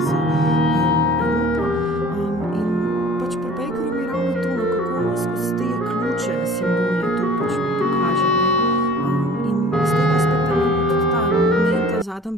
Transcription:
0.05 grand piano D#1 D#2, clarinet D#4
0.44 grand piano A#3
0.82 grand piano C4
1.21 grand piano A#3, clarinet A#4
1.59 grand piano E2, clarinet G4
2.01 grand piano C4 G4
2.40 grand piano F1 F2, clarinet F4
2.83 grand piano A#3
3.26 grand piano C4
3.51 clarinet F#4
3.69 grand piano A#3, clarinet A4
3.93 clarinet A#4
4.11 grand piano F2, clarinet C5
4.36 clarinet A#4
4.55 grand piano C4 F4, clarinet A4
4.79 clarinet F#4
4.96 grand piano A#1 A#2, clarinet F4
5.38 grand piano A#3
5.61 clarinet F#4
5.80 grand piano C4, clarinet G#4
6.03 clarinet A#4
6.21 grand piano A#3, clarinet C5
6.61 grand piano F3, clarinet A#4
7.01 grand piano A#3, clarinet G#4
7.23 clarinet F#4
7.40 grand piano F#1 F#2, clarinet G#4
7.80 grand piano A#3, clarinet F#4
8.20 grand piano C4
8.58 grand piano A#3
8.97 grand piano C#3
9.34 grand piano A#3
9.72 grand piano D#1 D#2, clarinet G#4
10.11 grand piano C4 F#4
10.50 grand piano E2, clarinet G4
10.90 grand piano C4 G4
11.31 grand piano F2, clarinet A4
11.52 clarinet A#4
11.72 grand piano D#4 F#4, clarinet C5
11.94 clarinet A4

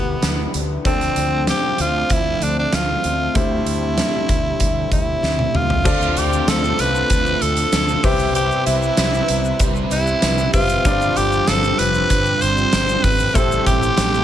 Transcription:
Already playing: fretless electric bass D2, grand piano C3 D3 G4 B4 E5, analog synth pad D3 E4 G4 B4, tenor saxophone B3
0.22 fretless electric bass D2, snare, closed hi-hat
0.54 fretless electric bass D2, closed hi-hat
0.84 fretless electric bass D2, grand piano D3 F3 C4 A4 D5, analog synth pad F3 A3 C4, tenor saxophone C4, kick, closed hi-hat
1.01 closed hi-hat
1.16 fretless electric bass D2, closed hi-hat
1.47 tenor saxophone G4, snare, closed hi-hat
1.78 fretless electric bass D2, tenor saxophone F4, closed hi-hat
2.10 fretless electric bass D2, tenor saxophone E4, kick, closed hi-hat
2.42 fretless electric bass D2, tenor saxophone D4, closed hi-hat
2.59 tenor saxophone D4
2.72 fretless electric bass D2, tenor saxophone F4, snare, closed hi-hat
3.04 fretless electric bass D2, closed hi-hat
3.35 fretless electric bass D2, grand piano D3 A3 G4 C5 E5, analog synth pad G3, tenor saxophone E4, kick, closed hi-hat
3.66 fretless electric bass D2, closed hi-hat
3.98 snare, closed hi-hat
4.29 fretless electric bass D2, kick, closed hi-hat
4.60 fretless electric bass D2, kick, closed hi-hat
4.92 fretless electric bass D2, tenor saxophone E4, kick, closed hi-hat
5.23 fretless electric bass D2, snare
5.39 high tom
5.54 fretless electric bass D2, tenor saxophone F4, mid tom
5.70 floor tom
5.84 fretless electric bass D2, overdriven electric guitar D3 A3 D4, analog synth pad D3 A3 C4 F4, grand piano D3 C4 F4 A4 D5, kick, crash, shaker
6.02 shaker
6.16 fretless electric bass D2, tenor saxophone G4, closed hi-hat, shaker
6.33 shaker
6.46 fretless electric bass D2, overdriven electric guitar D3 A3 D4, tenor saxophone A4, snare, closed hi-hat, tambourine, shaker
6.64 shaker
6.79 fretless electric bass C2, tenor saxophone B4, closed hi-hat
6.95 shaker
7.10 fretless electric bass D2, overdriven electric guitar D3 A3 D4, kick, closed hi-hat, shaker
7.26 shaker
7.41 fretless electric bass D2, tenor saxophone A4, closed hi-hat, shaker
7.57 closed hi-hat, shaker
7.72 fretless electric bass D2, snare, closed hi-hat, tambourine, shaker
7.88 shaker
8.03 fretless electric bass C2, analog synth pad C3 G3 B4 E5, grand piano C3 C4 G4 B4 E5, overdriven electric guitar C3 G3 C4, tenor saxophone G4, kick, open hi-hat, shaker
8.19 shaker
8.35 tenor saxophone G4, closed hi-hat, shaker
8.51 shaker
8.66 fretless electric bass C2, tenor saxophone E4, closed hi-hat, shaker
8.82 shaker
8.97 fretless electric bass C2, snare, closed hi-hat, tambourine, shaker
9.14 shaker
9.28 fretless electric bass C2, closed hi-hat
9.45 shaker
9.59 fretless electric bass C2, overdriven electric guitar C3 G3, kick, closed hi-hat, shaker
9.63 overdriven electric guitar C4
9.76 shaker
9.91 fretless electric bass C2, tenor saxophone E4, closed hi-hat, shaker
10.07 shaker
10.22 fretless electric bass C2, snare, closed hi-hat, tambourine, shaker
10.38 shaker
10.53 fretless electric bass F#1, grand piano C4 G4 B4 E5, tenor saxophone F4, kick, open hi-hat, shaker
10.69 closed hi-hat, shaker
10.84 fretless electric bass G1, overdriven electric guitar G2 D3 G3, grand piano G2 B3 F4 G4 D5, analog synth pad F3 C4, kick, closed hi-hat, shaker
10.91 grand piano C4
11.01 shaker
11.16 fretless electric bass G1, tenor saxophone G4, closed hi-hat, shaker
11.32 shaker
11.47 fretless electric bass G1, overdriven electric guitar G2 D3 G3, tenor saxophone A4, snare, closed hi-hat, tambourine, shaker
11.64 shaker
11.79 fretless electric bass F1, tenor saxophone B4, closed hi-hat
11.94 shaker
12.09 fretless electric bass G1, overdriven electric guitar G2 D3 G3, kick, closed hi-hat, shaker
12.25 shaker
12.41 fretless electric bass G1, tenor saxophone C5, closed hi-hat, shaker
12.57 shaker
12.73 fretless electric bass G1, snare, closed hi-hat, tambourine, shaker
12.88 shaker
13.04 fretless electric bass G#1, tenor saxophone B4, kick, open hi-hat, shaker
13.19 shaker
13.34 fretless electric bass A1, overdriven electric guitar A2 E3 A3, grand piano A2 A3 E4 G4 C5, analog synth pad A3, tenor saxophone A4, kick, closed hi-hat, shaker
13.52 shaker
13.66 fretless electric bass A1, overdriven electric guitar E3 A3, tenor saxophone G4, kick, closed hi-hat, shaker
13.83 shaker
13.97 fretless electric bass A1, snare, closed hi-hat, tambourine, shaker
14.14 shaker

